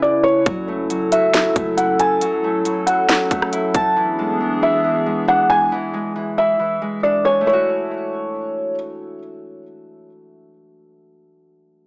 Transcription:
0.00 0.43 C#3 medium
0.00 3.92 C#4 medium
0.00 3.93 E4 medium
0.00 0.43 B4 medium
0.00 0.23 D5 medium
0.23 0.45 C#5 medium
0.46 1.52 F#1 loud
0.46 0.89 F#3 medium
0.46 3.93 F#3 medium
0.46 3.93 A4 medium
0.46 kick loud
0.46 closed hi-hat medium
0.68 1.55 A3 medium
0.90 1.33 F#3 medium
0.90 closed hi-hat medium
1.12 2.87 F#4 medium
1.12 1.74 E5 medium
1.12 closed hi-hat medium
1.34 2.20 F#3 medium
1.34 snare loud
1.34 closed hi-hat medium
1.56 2.19 F#1 loud
1.56 2.44 A3 medium
1.56 kick medium
1.56 closed hi-hat medium
1.77 3.53 E4 medium
1.77 1.98 F#5 medium
1.77 closed hi-hat medium
1.99 2.20 G#5 medium
1.99 3.44 A5 medium
1.99 closed hi-hat medium
2.21 2.65 F#3 medium
2.21 closed hi-hat medium
2.44 3.31 A3 medium
2.65 3.08 F#3 medium
2.65 closed hi-hat medium
2.87 5.31 F#4 medium
2.87 3.92 F#5 medium
2.87 closed hi-hat medium
3.09 4.02 F#3 medium
3.09 snare loud
3.09 closed hi-hat medium
3.31 4.25 A3 medium
3.31 kick medium
3.31 closed hi-hat medium
3.42 cross-stick medium
3.53 4.62 E4 medium
3.53 closed hi-hat medium
3.74 4.25 A5 medium
3.74 kick loud
3.74 closed hi-hat medium
3.96 4.39 E3 medium
3.96 5.70 E3 medium
3.96 5.70 B3 medium
3.96 5.70 D4 medium
3.96 5.70 G#4 medium
4.19 5.05 G#3 medium
4.40 4.83 E3 medium
4.62 6.38 E4 medium
4.62 5.24 E5 medium
4.84 5.71 E3 medium
5.06 5.93 G#3 medium
5.28 7.03 D4 medium
5.28 5.49 F#5 medium
5.50 5.71 G#5 medium
5.50 7.00 G#5 medium
5.72 6.14 E3 medium
5.94 6.80 G#3 medium
6.16 6.58 E3 medium
6.38 7.47 E4 medium
6.38 7.00 E5 medium
6.59 7.52 E3 medium
6.82 7.52 G#3 medium
7.03 9.84 D4 medium
7.03 7.24 D5 medium
7.25 7.46 C#5 medium
7.25 8.75 G#5 medium
7.41 10.74 A3 medium
7.47 10.47 E4 medium
7.47 8.74 C#5 medium
7.53 10.53 F#4 medium

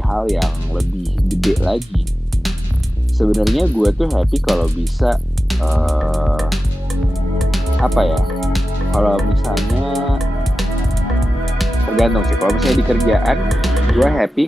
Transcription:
0.04 0.15 E1 medium
0.04 kick loud
0.29 0.90 F#1 medium
0.29 closed hi-hat medium
0.42 kick loud
0.42 snare loud
0.55 closed hi-hat soft
0.80 kick loud
0.80 closed hi-hat medium
1.05 1.53 F#1 medium
1.05 closed hi-hat soft
1.18 kick loud
1.31 closed hi-hat medium
1.44 snare loud
1.56 1.67 F#2 medium
1.56 kick loud
1.56 closed hi-hat medium
1.82 closed hi-hat medium
1.94 2.29 E1 medium
1.94 kick loud
2.07 closed hi-hat soft
2.33 2.93 E1 medium
2.33 kick loud
2.33 closed hi-hat medium
2.45 snare loud
2.58 closed hi-hat soft
2.71 kick loud
2.74 kick medium
2.77 kick medium
2.80 kick medium
2.80 closed hi-hat medium
2.83 kick soft
2.87 kick soft
2.90 kick soft
2.93 3.23 B1 medium
2.93 kick soft
3.09 closed hi-hat soft
3.22 3.57 E1 loud
3.34 closed hi-hat medium
3.47 kick loud
3.47 snare loud
3.60 3.70 B1 medium
3.60 closed hi-hat soft
3.85 4.07 E1 medium
3.85 kick loud
3.85 closed hi-hat medium
4.10 4.21 B1 medium
4.10 closed hi-hat soft
4.23 kick loud
4.36 4.96 E1 medium
4.36 closed hi-hat medium
4.49 snare loud
4.61 kick loud
4.61 closed hi-hat soft
4.64 closed hi-hat soft
4.68 closed hi-hat soft
4.71 closed hi-hat soft
4.87 closed hi-hat medium
4.99 kick loud
5.12 5.50 E1 loud
5.12 closed hi-hat soft
5.38 kick loud
5.38 closed hi-hat medium
5.50 5.77 B1 medium
5.50 snare loud
5.63 closed hi-hat soft
5.67 closed hi-hat soft
5.71 closed hi-hat soft
5.76 5.90 E2 medium
5.76 kick loud
5.88 5.99 B1 medium
5.88 closed hi-hat medium
6.01 6.36 F#1 loud
6.01 10.08 F#3 medium
6.01 cross-stick soft
6.14 closed hi-hat soft
6.27 kick loud
6.39 7.00 F#1 medium
6.39 cross-stick medium
6.39 closed hi-hat medium
6.52 snare loud
6.60 11.27 C#4 medium
6.65 kick loud
6.65 closed hi-hat soft
6.90 10.08 A4 medium
6.90 cross-stick soft
6.90 closed hi-hat medium
7.03 7.30 E1 loud
7.03 14.20 E5 medium
7.03 kick loud
7.16 14.20 E4 medium
7.16 closed hi-hat soft
7.28 7.63 F#1 loud
7.41 kick loud
7.41 cross-stick soft
7.41 closed hi-hat medium
7.54 snare loud
7.66 7.77 C#2 medium
7.66 closed hi-hat soft
7.79 kick loud
7.79 cross-stick medium
7.92 8.13 F#1 medium
7.92 closed hi-hat medium
8.17 8.28 E1 medium
8.17 kick loud
8.17 closed hi-hat soft
8.30 cross-stick soft
8.43 9.03 F#1 medium
8.43 closed hi-hat medium
8.55 kick loud
8.55 snare loud
8.68 closed hi-hat soft
8.81 cross-stick soft
8.94 kick loud
8.94 closed hi-hat medium
9.19 9.67 F#1 medium
9.19 cross-stick medium
9.19 closed hi-hat soft
9.32 kick loud
9.44 closed hi-hat medium
9.57 snare loud
9.70 9.81 F#2 medium
9.70 kick medium
9.70 cross-stick soft
9.70 closed hi-hat soft
9.95 closed hi-hat medium
10.08 10.43 E1 loud
10.08 14.15 G#3 medium
10.08 kick loud
10.21 14.20 B3 medium
10.21 cross-stick medium
10.21 closed hi-hat soft
10.46 11.07 E1 medium
10.46 kick loud
10.46 closed hi-hat medium
10.59 cross-stick medium
10.59 snare loud
10.72 closed hi-hat soft
10.78 closed hi-hat soft
10.84 kick loud
10.84 closed hi-hat soft
10.89 kick medium
10.89 closed hi-hat soft
10.93 kick medium
10.97 kick medium
10.97 closed hi-hat medium
11.01 kick soft
11.06 kick soft
11.10 11.37 B1 loud
11.10 cross-stick medium
11.22 kick loud
11.22 closed hi-hat soft
11.31 14.20 B4 medium
11.35 11.70 E1 loud
11.48 closed hi-hat medium
11.61 kick loud
11.61 cross-stick medium
11.61 snare loud
11.73 11.84 B1 medium
11.73 closed hi-hat soft
11.99 12.20 E1 medium
11.99 kick medium
11.99 cross-stick medium
11.99 closed hi-hat medium
12.24 12.35 B1 medium
12.24 closed hi-hat soft
12.33 closed hi-hat soft
12.41 closed hi-hat soft
12.50 13.10 E1 medium
12.50 cross-stick medium
12.50 closed hi-hat medium
12.62 snare medium
12.65 snare medium
12.69 snare medium
12.72 kick loud
12.72 snare medium
12.72 closed hi-hat soft
13.00 closed hi-hat medium
13.13 kick loud
13.13 cross-stick medium
13.26 13.63 E1 medium
13.26 cross-stick medium
13.26 closed hi-hat soft
13.51 kick loud
13.51 cross-stick medium
13.51 closed hi-hat medium
13.64 13.91 B1 medium
13.64 cross-stick medium
13.64 snare loud
13.77 cross-stick medium
13.77 closed hi-hat medium
13.89 14.04 E2 medium
13.89 kick loud
13.89 cross-stick loud
14.02 14.13 B1 medium
14.02 cross-stick medium
14.02 closed hi-hat medium
14.15 14.20 F#1 medium
14.15 14.20 F#3 medium
14.15 cross-stick soft

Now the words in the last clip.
hal yang lebih gede lagi, sebenarnya gue tuh happy kalau bisa eh apa ya? Kalau misalnya tergantung sih. Kalau misalnya di kerjaan, gue happy